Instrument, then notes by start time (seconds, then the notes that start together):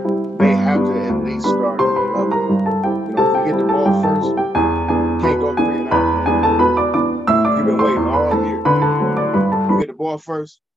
upright piano
Already playing: G4 G5
0.05 G3 C4 E4
0.40 G2 B3
0.74 G3 B3 D4
1.09 D2
1.44 G3 B3 D4 B4 B5
1.79 C3 C5 C6
1.96 B4 B5
2.15 G3 C4 E4
2.31 A#4 A#5
2.49 G2
2.66 A4 A5
2.83 G3 C4 E4 G4 G5
3.17 C3 A4 A5
3.35 G4 G5
3.52 G3 C4 E4
3.69 A4 A5
3.85 G2 G4 G5
4.03 A4 A5
4.21 G3 C4 E4
4.37 G4 G5
4.55 E2 G#4 G#5
4.88 E3 B3 D4 G#4 G#5
5.23 B2 B4 B5
5.57 E3 B3 D4 G#4 G#5
5.91 E2 B4 B5
6.26 E3 B3 D4 G#4 G#5
6.43 A4 A5
6.59 B2 B4 B5
6.77 D5 D6
6.94 E3 B3 D4 D5 D6
7.27 A2 E5 E6
7.45 D5 D6
7.62 E3 A3 C4
7.79 C5 C6
7.97 E2
8.13 B4 B5
8.31 E3 A3 C4 A4 A5
8.65 D3 B4 B5
8.82 A4 A5
9.00 F#3 A3 C4
9.17 D5 D6
9.34 G2 B4 B5
9.52 A4 A5
9.69 F3 G3 D4 B4 B5